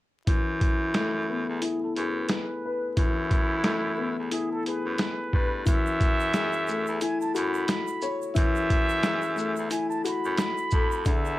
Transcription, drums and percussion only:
0.27 kick, closed hi-hat
0.61 kick, closed hi-hat
0.94 snare, closed hi-hat
1.62 closed hi-hat
1.96 closed hi-hat
2.29 snare, closed hi-hat
2.97 kick, closed hi-hat
3.31 kick, closed hi-hat
3.64 snare, closed hi-hat
4.31 closed hi-hat
4.66 closed hi-hat
4.98 snare, closed hi-hat
5.33 kick
5.67 kick, closed hi-hat, shaker
5.86 shaker
6.01 kick, closed hi-hat, shaker
6.20 shaker
6.34 snare, closed hi-hat, shaker
6.53 shaker
6.67 shaker
6.69 shaker
6.87 shaker
7.01 closed hi-hat, shaker
7.21 shaker
7.35 closed hi-hat, shaker
7.54 shaker
7.68 snare, closed hi-hat, shaker
7.87 shaker
8.02 shaker
8.22 shaker
8.36 kick, closed hi-hat, shaker
8.56 shaker
8.70 kick, closed hi-hat, shaker
8.89 shaker
9.03 snare, closed hi-hat, shaker
9.22 shaker
9.37 shaker
9.38 shaker
9.56 shaker
9.71 closed hi-hat, shaker
9.91 shaker
10.05 closed hi-hat, shaker
10.24 shaker
10.37 snare, closed hi-hat, shaker
10.57 shaker
10.71 kick, shaker
10.92 shaker
11.06 kick, closed hi-hat, shaker
11.25 shaker

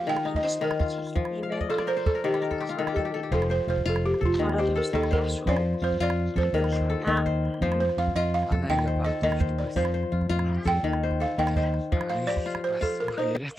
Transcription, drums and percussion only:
0.17 calabash click
0.26 calabash click
0.35 calabash thump
0.61 calabash click
0.71 calabash click
0.80 calabash thump
0.98 calabash click
1.07 calabash click
1.16 calabash thump
1.25 calabash click
1.43 calabash click
1.61 calabash thump
1.79 calabash click
2.06 calabash thump
2.24 calabash click
2.34 calabash click
2.43 calabash click
2.51 calabash thump, calabash click
2.87 calabash click
2.96 calabash thump
3.33 calabash thump, calabash click
3.42 calabash click
3.78 calabash thump
3.96 calabash click
4.14 calabash click
4.23 calabash thump
4.49 calabash click
4.59 calabash click
4.68 calabash thump
4.95 calabash click
5.03 calabash click
5.12 calabash thump
5.30 calabash click
5.39 calabash click
5.47 calabash thump, calabash click
5.57 calabash click
5.74 calabash click
5.92 calabash thump
6.10 calabash click
6.37 calabash thump
6.64 calabash click
6.73 calabash click
6.81 calabash thump
7.08 calabash click
7.17 calabash click
7.26 calabash thump
7.45 calabash click
7.54 calabash click
7.62 calabash thump, calabash click
7.72 calabash click
7.89 calabash click
8.08 calabash thump
8.43 calabash click
8.52 calabash thump
8.79 calabash click
8.88 calabash click
8.96 calabash thump
9.23 calabash click
9.32 calabash click
9.41 calabash thump
9.59 calabash click
9.67 calabash click
9.76 calabash thump
9.85 calabash click
10.03 calabash click
10.21 calabash thump, calabash click
10.39 calabash click
10.49 calabash click
10.66 calabash thump
10.93 calabash click
11.11 calabash thump, calabash click
11.38 calabash click
11.47 calabash click
11.56 calabash thump
11.74 calabash click
11.92 calabash thump
12.01 calabash click
12.37 calabash thump, calabash click
12.46 calabash click
12.55 calabash click
12.64 calabash click
12.82 calabash thump
13.08 calabash click

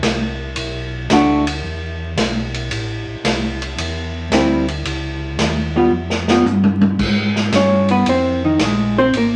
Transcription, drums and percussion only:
0.03 snare, hi-hat pedal, ride
0.56 ride
1.10 snare, hi-hat pedal, ride
1.47 ride
2.17 snare, hi-hat pedal, ride
2.54 ride
2.71 ride
3.25 snare, hi-hat pedal, ride
3.62 ride
3.78 ride
4.32 snare, hi-hat pedal, ride
4.68 ride
4.85 ride
5.39 snare, hi-hat pedal, ride
6.10 snare
6.28 snare
6.46 hi-hat pedal, high tom
6.64 high tom
6.81 high tom
6.99 kick, crash
7.36 snare
7.52 snare, hi-hat pedal, ride
7.88 ride
8.06 ride
8.59 snare, hi-hat pedal, ride
9.13 ride

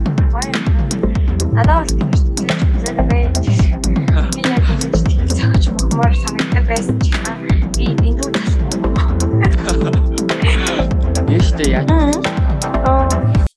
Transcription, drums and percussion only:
0.06 mid tom
0.18 kick, high tom
0.42 closed hi-hat
0.55 clap, high tom
0.67 kick
0.79 mid tom
0.91 closed hi-hat, high tom
1.15 kick
1.28 high tom
1.40 closed hi-hat
1.64 kick, high tom
1.89 closed hi-hat
2.01 mid tom, high tom
2.13 kick
2.37 closed hi-hat, high tom
2.50 clap
2.62 kick
2.74 high tom
2.86 closed hi-hat
3.10 kick, high tom
3.35 closed hi-hat
3.47 high tom
3.59 kick
3.84 closed hi-hat, high tom
3.96 mid tom
4.08 kick
4.20 high tom
4.33 closed hi-hat
4.45 clap
4.57 kick, high tom
4.69 mid tom
4.81 closed hi-hat
4.93 high tom
5.06 kick
5.30 closed hi-hat, high tom
5.54 kick
5.67 high tom
5.79 closed hi-hat
5.91 closed hi-hat, mid tom
6.03 kick, high tom
6.28 closed hi-hat
6.40 clap, high tom
6.52 kick
6.76 closed hi-hat, high tom
7.01 kick
7.13 clap, high tom
7.25 closed hi-hat
7.50 kick
7.62 high tom
7.74 closed hi-hat
7.86 mid tom
7.98 kick, high tom
8.23 closed hi-hat
8.35 clap, high tom
8.47 kick
8.59 mid tom
8.72 closed hi-hat, high tom
8.96 kick
9.08 high tom
9.20 closed hi-hat
9.45 kick, high tom
9.69 closed hi-hat
9.81 mid tom, high tom
9.93 kick
10.18 closed hi-hat, high tom
10.30 clap
10.42 kick
10.55 high tom
10.67 closed hi-hat
10.91 kick, high tom
11.15 closed hi-hat
11.28 high tom
11.40 kick
11.64 closed hi-hat, high tom
11.76 mid tom
11.88 kick
12.01 high tom
12.13 closed hi-hat
12.25 clap
12.37 kick, high tom
12.50 mid tom
12.62 closed hi-hat
12.74 high tom
12.86 kick
13.10 closed hi-hat, high tom
13.35 kick

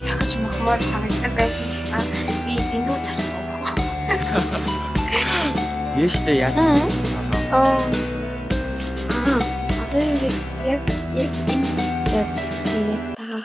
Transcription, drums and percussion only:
0.21 kick, snare
0.51 snare
0.65 snare
0.80 snare
1.09 snare
1.39 kick, snare, crash
1.69 snare
1.84 snare
1.98 snare
2.13 snare
2.29 snare
2.58 kick, snare
2.88 snare
3.03 snare
3.18 snare
3.77 kick, snare
4.07 snare
4.22 snare
4.37 snare
4.51 snare
4.66 snare
4.95 kick, snare
5.26 snare
5.40 snare
5.55 snare
6.14 kick, snare
6.45 snare
6.59 snare
6.74 snare
6.89 snare
7.04 snare
7.33 kick, snare
7.63 snare
7.77 snare
7.92 snare
8.50 kick, snare
8.80 snare
8.95 snare
9.09 snare
9.25 snare
9.40 snare
9.69 kick, snare
9.99 snare
10.14 snare
10.28 snare
10.88 kick, snare
11.18 snare
11.32 snare
11.47 snare
11.63 snare
11.77 snare
12.06 kick, snare
12.36 snare
12.50 snare
12.65 snare

